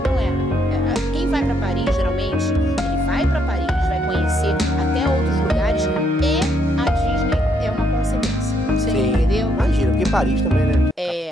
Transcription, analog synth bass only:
\new Staff \with { instrumentName = "Analog synth bass" } { \clef bass \time 4/4 \key ges \lydian \tempo 4 = 66 ges,,8 ges,,8 ges,,8 ges,,8 ges,,8 ges,8 ges,,8 des,8 | ees,8 ees,8 ees,8 ees,8 ees,8 ees8 ees,8 ges,,8 | aes,,8 aes,,8 aes,,8 aes,,8 aes,,8 aes,8 aes,,8 c,8 | }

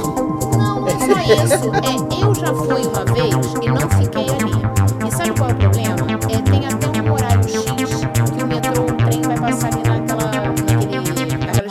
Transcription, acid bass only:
\new Staff \with { instrumentName = "Acid bass" } { \clef bass \time 4/4 \key c \lydian \tempo 4 = 124 ees16 c'16 c16 c16 bes,16 ees16 c'16 ees16 c'16 c16 c16 bes,16 ees16 c'16 ees16 c'16 | c16 c16 bes,16 ees16 c'16 ees16 c'16 c16 c16 bes,16 ees16 c16 bes,16 c'16 c16 d16 | g,16 c16 a16 c16 a16 a,16 a,16 g,16 c16 a16 c16 a16 a,16 a,16 g,16 c16 | a16 c16 a16 a,16 a,16 g,16 c16 a16 c16 a16 a,16 a,16 g,16 c16 a16 c16 |
c'16 c16 c16 bes,16 ees16 c'16 ees16 c'16 c16 c16 bes,16 ees16 c'16 ees16 c'16 c16 | c16 bes,16 ees16 c'16 ees16 c'16 c16 c16 bes,16 ees16 c'16 ees16 c'16 c16 c16 bes,16 | }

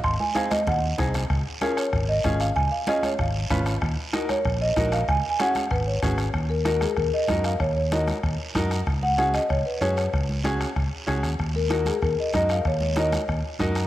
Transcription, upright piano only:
\new Staff \with { instrumentName = "Upright piano" } { \time 4/4 \key ees \minor \tempo 4 = 190 r4 <c' ees' aes'>8 r4. <c' ees' aes'>8 r8 | r4 <des' f' aes'>8 r4. <des' f' aes'>8 r8 | r4 <des' f' aes'>8 r4. <des' f' ces''>8 r8 | r4 <ees' ges' bes'>8 r4. <ees' ges' bes'>8 r8 |
r4 <des' ges' aes'>8 r4. <des' ges' aes'>8 r8 | r4 <ees' ges' bes'>8 r4. <ees' ges' bes'>8 r8 | r4 <ees' ges' bes'>8 r4. <ees' ges' bes'>8 r8 | r4 <des' ges' aes'>8 r4. <des' ges' aes'>8 r8 |
r4 <des' ges' aes'>8 r4. <des' ges' aes'>8 r8 | r4 <ees' ges' bes'>8 r4. <ees' ges' bes'>8 r8 | r4 <ees' ges' bes'>8 r4. <ees' ges' bes'>8 r8 | }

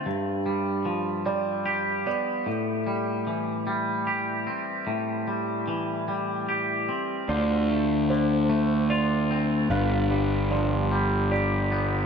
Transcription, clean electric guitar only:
\new Staff \with { instrumentName = "Clean electric guitar" } { \clef bass \time 6/8 \key a \minor \tempo 4. = 50 g,8 g8 f8 g8 g'8 b8 | a,8 g8 e8 g8 g'8 c'8 | a,8 g8 e8 g8 g'8 c'8 | d8 a8 d8 a8 f'8 c'8 |
g,8 g8 f8 g8 g'8 b8 | }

